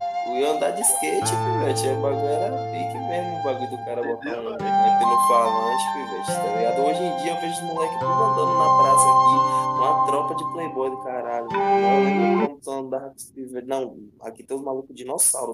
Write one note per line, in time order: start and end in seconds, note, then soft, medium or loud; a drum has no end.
0.00 0.37 G3 soft
0.00 0.83 F5 medium
0.82 0.87 A5 medium
0.86 1.27 G5 medium
1.21 3.76 A2 medium
1.25 1.67 A5 medium
1.68 2.06 G5 medium
2.09 2.48 F5 medium
2.51 2.96 F5 medium
2.94 3.00 A5 medium
2.99 4.20 G5 medium
4.59 7.14 G3 medium
4.59 5.05 G5 medium
5.03 5.46 C6 medium
5.45 5.89 A5 medium
5.87 6.30 G5 medium
6.28 8.88 F3 medium
6.28 6.36 G5 medium
6.35 6.96 F5 medium
6.95 7.78 G5 medium
7.76 7.84 C6 medium
7.83 8.05 A5 medium
8.01 10.64 C3 medium
8.01 10.66 C6 medium
8.47 10.21 G3 soft
8.89 10.65 C4 soft
9.32 11.11 D4 soft
9.76 11.54 G4 soft
11.48 12.48 G3 medium
11.48 11.55 A5 medium
11.53 12.41 G3 medium
11.53 12.14 G4 medium
11.53 11.61 A5 medium
11.53 high woodblock medium
11.60 12.21 G5 medium
12.16 12.39 F4 medium
12.16 12.36 F5 medium
12.35 12.46 A4 medium
12.35 12.41 C6 medium
12.39 12.48 A3 medium
12.39 12.48 A5 medium
12.39 high woodblock soft
12.45 12.48 G4 medium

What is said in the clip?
O ia andar de skate, pivete, o bagulho era pique mesmo, o bagulho do cara Entendeu, botar um rap no falante, pivete, tá ligado? Hoje em dia eu vejo os moleques tudo andando na praça aqui, uma tropa de playboy do caralho, mano. Mas eu lembro quando tu andava com os pivete, não, aqui tem os malucos dinossauro